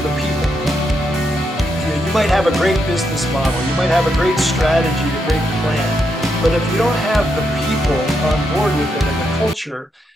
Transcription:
Already playing: fingered electric bass D2, overdriven electric guitar D3 A3 C4 F#4, analog synth pad F#4 D5 C6, soft synth lead D5
0.00 overdriven electric guitar A3 C4
0.19 overdriven electric guitar D3 A3 C4 F#4, open hi-hat
0.42 overdriven electric guitar C4 F#4, soft synth lead C5, kick
0.46 overdriven electric guitar A3
0.65 fingered electric bass D2, overdriven electric guitar D3 A3 C4 F#4, clean electric guitar A3, soft synth lead D5, snare, open hi-hat
0.88 overdriven electric guitar A3 C4 F#4, clean electric guitar C4, kick
1.11 overdriven electric guitar D3 A3 C4 F#4, open hi-hat
1.33 overdriven electric guitar A3 C4 F#4, soft synth lead F#5
1.57 overdriven electric guitar E2 B2 E3 G3 B3, fingered electric bass E2, analog synth pad G4 E5 D6, soft synth lead D5, kick, open hi-hat
1.61 overdriven electric guitar E4
1.82 fingered electric bass E2, overdriven electric guitar G3 B3 E4
2.04 overdriven electric guitar E3 G3 B3 E4, clean electric guitar D4, open hi-hat
2.27 overdriven electric guitar G3 B3 E4, soft synth lead C5, kick
2.51 fingered electric bass E2, overdriven electric guitar E2 B2 E3 G3 B3 E4, clean electric guitar B3, soft synth lead E5, snare, open hi-hat
2.74 fingered electric bass G1, overdriven electric guitar E3 G3 B3 E4, clean electric guitar D4, soft synth lead D5, kick
2.96 fingered electric bass A1, overdriven electric guitar E3 G3 B3 E4, clean electric guitar G4, soft synth lead B4, open hi-hat
3.19 fingered electric bass B1, overdriven electric guitar G3 B3 E4, clean electric guitar D4
3.23 overdriven electric guitar E3, snare
3.41 fingered electric bass C2, overdriven electric guitar C3 E3 G3 C4 E4, analog synth pad E4 C5 B5, soft synth lead F#5, kick, crash
3.65 fingered electric bass C2, overdriven electric guitar C3 G3 C4 E4, soft synth lead E5
3.69 overdriven electric guitar C4
3.88 overdriven electric guitar C3 E3 G3 C4 E4, soft synth lead B5, open hi-hat
4.12 overdriven electric guitar C3 G3 C4 E4, kick
4.36 fingered electric bass C2, overdriven electric guitar C3 E3 G3 C4 E4, clean electric guitar E3, soft synth lead G5, snare, open hi-hat
4.58 overdriven electric guitar C3 G3 C4 E4, clean electric guitar E4, soft synth lead F#5, kick
4.62 overdriven electric guitar G3
4.80 overdriven electric guitar C3 E3 G3 C4 E4, clean electric guitar G4, open hi-hat
4.85 overdriven electric guitar G3 C4
5.04 overdriven electric guitar C3 G3 C4 E4, soft synth lead E5
5.27 fingered electric bass A1, overdriven electric guitar A2 E3 A3 C4 E4, analog synth pad G4 C5 A5, soft synth lead G5, kick, open hi-hat
5.50 fingered electric bass A1, overdriven electric guitar A2 E3 A3 C4 E4, soft synth lead F#5
5.55 overdriven electric guitar A3
5.73 overdriven electric guitar A2 E3 A3 C4 E4, soft synth lead E5, open hi-hat
5.78 overdriven electric guitar A3
5.98 overdriven electric guitar A2 E3 A3 C4 E4, kick
6.22 fingered electric bass A1, overdriven electric guitar A2 E3 A3 C4 E4, clean electric guitar E3, snare, open hi-hat
6.44 overdriven electric guitar A2 E3 A3 C4 E4, clean electric guitar C4, kick
6.67 overdriven electric guitar A2 E3 A3 C4 E4, clean electric guitar G4, open hi-hat
6.88 overdriven electric guitar A2 C4 E4
6.92 overdriven electric guitar E3 A3
7.13 fingered electric bass D2, overdriven electric guitar D3 A3 C4 F#4, clean electric guitar F#3, soft synth lead E5, kick, open hi-hat
7.17 overdriven electric guitar D4, analog synth pad F#4 D5 C6
7.37 fingered electric bass D2, overdriven electric guitar D3 A3 C4 D4 F#4
7.61 overdriven electric guitar D3 A3 C4 D4 F#4, open hi-hat
7.83 overdriven electric guitar D3 A3 C4 D4 F#4, soft synth lead D5, kick
8.06 fingered electric bass D2, overdriven electric guitar D3 A3 C4 D4 F#4, clean electric guitar F#3, soft synth lead E5, snare, open hi-hat
8.30 overdriven electric guitar D3 A3 C4 D4 F#4, clean electric guitar C4, kick
8.53 overdriven electric guitar D3 A3 C4 D4 F#4, open hi-hat
8.77 overdriven electric guitar D3 A3 C4 D4 F#4, soft synth lead G5, snare
8.98 overdriven electric guitar E2 B2 E3 G3 B3, fingered electric bass E2, analog synth pad G4 E5 D6, kick, open hi-hat
9.02 overdriven electric guitar E3 E4
9.23 overdriven electric guitar E2 B2 E3 G3 B3 E4, fingered electric bass E2, soft synth lead D5
9.46 overdriven electric guitar E2 B2 E3 G3 B3 E4, clean electric guitar D4, soft synth lead E5, open hi-hat

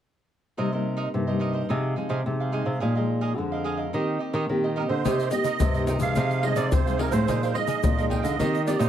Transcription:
0.57 nylon-string guitar C3 G3 A#3 D#4, cavaquinho D#4 A#4 C5 D#5
0.72 nylon-string guitar G3 A#3 D#4, cavaquinho A#4 C5 D#5
0.97 cavaquinho D#4 A#4 C5 D#5
1.13 nylon-string guitar G2 C3 G3 A#3 D#4
1.27 nylon-string guitar G3 A#3 D#4, cavaquinho A#4 C5 D#5
1.39 cavaquinho D#4 A#4 C5 D#5
1.53 cavaquinho A#4 C5 D#5
1.69 nylon-string guitar C3 F3 G#3 D#4, cavaquinho D#4 G#4 C5 F5
1.96 nylon-string guitar F3 G#3 D#4, cavaquinho D#4 G#4 C5 F5
2.09 nylon-string guitar C3, cavaquinho D#4 G#4 C5 F5
2.26 nylon-string guitar C3 F3 G#3 D#4
2.40 cavaquinho G#4 C5 F5
2.52 nylon-string guitar F3 G#3 D#4, cavaquinho D#4 G#4 C5 F5
2.65 nylon-string guitar C3, cavaquinho G#4 C5 F5
2.80 nylon-string guitar A#2 F3 G#3 D#4, cavaquinho G#4 A#4 D#5 F5
2.95 nylon-string guitar F3 G#3 D#4, cavaquinho A#4 D#5 F5
3.21 cavaquinho G#4 A#4 D#5 F5
3.37 nylon-string guitar F2 D3 F3 G#3
3.52 cavaquinho A#4 D#5 F5
3.64 cavaquinho G#4 A#4 D#5 F5
3.77 cavaquinho A#4 D#5 F5
3.93 nylon-string guitar D#3 A#3 C4 G4, cavaquinho D#4 G4 C5 D#5
4.19 cavaquinho D#4 G4 C5 D#5
4.33 nylon-string guitar D#3, cavaquinho D#4 G4 C5 D#5
4.49 nylon-string guitar A#2 D#3 A#3 C4 G4
4.64 cavaquinho G4 C5 D#5
4.76 nylon-string guitar A#3 C4 G4, cavaquinho D#4 G4 C5 D#5, accordion A#4
4.89 nylon-string guitar D3, cavaquinho G4 C5 D#5, accordion C5
5.05 nylon-string guitar C3 A#3 D#4 G4, cavaquinho D#4 A#4 C5 D#5, pandeiro, shaker, surdo
5.20 cavaquinho A#4 C5 D#5, pandeiro, shaker
5.31 nylon-string guitar A#3 D#4 G4, accordion D#5, pandeiro, shaker
5.44 cavaquinho D#4 A#4 C5 D#5, pandeiro, shaker
5.60 nylon-string guitar G2 C3, pandeiro, shaker, surdo
5.74 nylon-string guitar A#3 D#4 G4, cavaquinho A#4 C5 D#5, pandeiro, shaker
5.87 cavaquinho D#4 A#4 C5 D#5, accordion G5, pandeiro, shaker
6.00 nylon-string guitar C3 F3 G#3 D#4, cavaquinho A#4 C5 D#5, accordion F5, pandeiro, shaker
6.16 nylon-string guitar C3, cavaquinho D#4 G#4 C5 F5, pandeiro, shaker, surdo
6.31 pandeiro, shaker
6.42 nylon-string guitar F3 G#3 D#4, cavaquinho D#4 G#4 C5 F5, accordion D#5, pandeiro
6.55 nylon-string guitar C3, cavaquinho D#4 G#4 C5 F5, accordion D5, pandeiro, shaker
6.72 nylon-string guitar C3, accordion C5, pandeiro, shaker, surdo
6.86 nylon-string guitar F3 G#3 D#4, cavaquinho G#4 C5 F5, pandeiro, shaker
6.98 cavaquinho D#4 G#4 C5 F5, accordion A#4, pandeiro
7.11 nylon-string guitar A2 F3 G#3 D#4, cavaquinho G#4 C5 F5, accordion C5, pandeiro, shaker
7.27 nylon-string guitar A#2, cavaquinho G#4 A#4 D#5 F5, pandeiro, shaker, surdo
7.43 cavaquinho A#4 D#5 F5, pandeiro, shaker
7.54 nylon-string guitar F3 G#3 D#4, accordion D#5, pandeiro
7.67 cavaquinho G#4 A#4 D#5 F5, pandeiro, shaker
7.83 nylon-string guitar F2 A#2, pandeiro, shaker, surdo
7.97 nylon-string guitar F3 G#3 D#4, cavaquinho A#4 D#5 F5, pandeiro, shaker
8.10 cavaquinho G#4 A#4 D#5 F5, accordion G5, pandeiro, surdo
8.22 nylon-string guitar D3, cavaquinho A#4 D#5 F5, accordion D#5, pandeiro, shaker
8.39 nylon-string guitar D#3 A#3 C4 G4, cavaquinho D#4 G4 C5 D#5, pandeiro, shaker, surdo
8.55 pandeiro, shaker
8.66 nylon-string guitar A#3 C4 G4, cavaquinho D#4 G4 C5 D#5, accordion D5, pandeiro, shaker
8.79 nylon-string guitar A#2, cavaquinho D#4 G4 C5 D#5, accordion C5, pandeiro, shaker

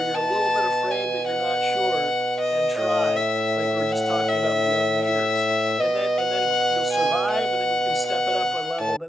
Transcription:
Already playing: bassoon B2, violin F#5
0.15 violin A5
0.91 violin G#5
1.27 violin F#5
2.40 violin D#5
2.77 bassoon A2, violin D#5
3.16 violin E5
3.91 violin F#5
4.29 violin E5
5.05 violin E5
5.79 bassoon B2, violin D#5
6.18 violin F#5
6.92 violin G#5
7.31 violin F#5
8.06 violin F#5
8.81 bassoon A2, violin A5

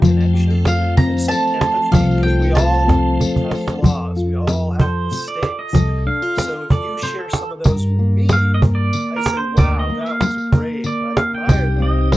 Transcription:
Already playing: steel-string acoustic guitar C4
0.02 upright bass F2, steel-string acoustic guitar F3, tonewheel organ F3 A3 C4, cajon bass, tambourine
0.18 cajon slap, tambourine
0.34 steel-string acoustic guitar G4
0.50 steel-string acoustic guitar A4
0.65 steel-string acoustic guitar F4, mandolin F5, cajon slap, tambourine
0.81 cajon slap
0.97 steel-string acoustic guitar C4, mandolin A#5, cajon bass, tambourine
1.17 tambourine
1.28 steel-string acoustic guitar A4, mandolin A5, tambourine
1.47 tambourine
1.61 steel-string acoustic guitar A4, cajon slap, tambourine
1.78 cajon slap
1.91 upright bass C2, steel-string acoustic guitar F3, mandolin F5, cajon bass, tambourine
2.10 cajon slap, tambourine
2.23 steel-string acoustic guitar A4, mandolin G5
2.41 cajon slap, tambourine
2.55 steel-string acoustic guitar F4, mandolin A5, cajon slap, tambourine
2.73 cajon slap, tambourine
2.87 steel-string acoustic guitar C4 A4, cajon bass, cajon slap, tambourine
3.20 steel-string acoustic guitar A4, cajon bass, tambourine
3.36 cajon bass
3.51 steel-string acoustic guitar A4, cajon slap, tambourine
3.68 cajon slap, tambourine
3.82 upright bass F2, steel-string acoustic guitar F3 A4, cajon bass, tambourine
4.16 steel-string acoustic guitar F4
4.47 steel-string acoustic guitar C4, cajon slap, tambourine
4.80 steel-string acoustic guitar A4, pedal steel guitar C5, cajon bass
5.11 steel-string acoustic guitar C3, tambourine
5.28 pedal steel guitar D5
5.43 cajon slap, tambourine
5.59 pedal steel guitar D#5
5.73 upright bass C2, steel-string acoustic guitar F3 A4, cajon bass, tambourine
6.06 steel-string acoustic guitar D4, pedal steel guitar F5
6.22 steel-string acoustic guitar F4
6.37 steel-string acoustic guitar C4, cajon slap, tambourine
6.70 steel-string acoustic guitar A4, pedal steel guitar D5, cajon bass
7.02 steel-string acoustic guitar C3, pedal steel guitar C5, tambourine
7.19 pedal steel guitar A4
7.33 cajon slap, tambourine
7.64 steel-string acoustic guitar G2 A#4, upright bass G2, cajon bass, tambourine
7.99 steel-string acoustic guitar A#3
8.29 steel-string acoustic guitar G3, pedal steel guitar F5, cajon slap, tambourine
8.54 pedal steel guitar D#5
8.62 steel-string acoustic guitar A#4, cajon bass
8.75 pedal steel guitar D5
8.93 steel-string acoustic guitar D3, tambourine
9.16 pedal steel guitar A#4
9.26 cajon slap, tambourine
9.37 pedal steel guitar C5
9.57 upright bass D2, steel-string acoustic guitar G2 A#4, pedal steel guitar D5, cajon bass, tambourine
9.79 pedal steel guitar D#5
9.89 steel-string acoustic guitar A#3, cajon slap
10.01 pedal steel guitar F5
10.06 tambourine
10.21 steel-string acoustic guitar G3, cajon slap, tambourine
10.37 cajon slap, tambourine
10.52 steel-string acoustic guitar A#4, cajon bass
10.84 steel-string acoustic guitar D3, pedal steel guitar D5, tambourine
11.01 cajon slap
11.17 pedal steel guitar F5, cajon slap
11.33 pedal steel guitar G5, cajon slap
11.47 upright bass C2, steel-string acoustic guitar C3 G4, tonewheel organ C3 G3 D#4, cajon bass, tambourine
11.80 steel-string acoustic guitar C4, pedal steel guitar D#5
12.12 steel-string acoustic guitar G3, cajon slap

